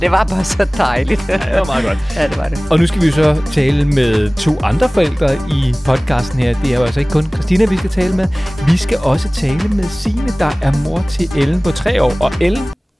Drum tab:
HH |xxoxxxoxxooxxxox|xxoxxxoxxxoxxxox|xxoxxxoxxooxxxox|xxoxxxoxxxoxxxox|
TB |xxxxxxxxxxxxxxxx|xxxxxxxxxxxxxxxx|xxxxxxxxxxxxxxxx|xxxxxxxxxxxxxxxx|
CP |----x-----x-x---|----x-------x---|----x-----x-x---|----x-------x---|
SD |r--r--r--r--r--r|--r--r--r--r--r-|-r--r--r--r--r--|-r--r--r--r--r--|
BD |o---o---o---o---|o---o---o---o---|o---o---o---o---|o---o---o---o---|

HH |xxoxxxoxxooxxxox|xxoxxxoxxxoxxxox|xxoxxxoxxooxxxox|
TB |xxxxxxxxxxxxxxxx|xxxxxxxxxxxxxxxx|xxxxxxxxxxxxxxxx|
CP |----x-----x-x---|----x-------x---|----x-----x-x---|
SD |r--r--r--r--r--r|--r--r--r--r--r-|-r--r--r--r--r--|
BD |o---o---o---o---|o---o---o---o---|o---o---o---o---|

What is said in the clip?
Det var bare så dejligt. Ja, det var meget godt. ja, det var det. Og nu skal vi så tale med to andre forældre i podcasten her. Det er jo altså ikke kun Christina, vi skal tale med. Vi skal også tale med Sine, der er mor til Ellen på tre år. Og Ellen,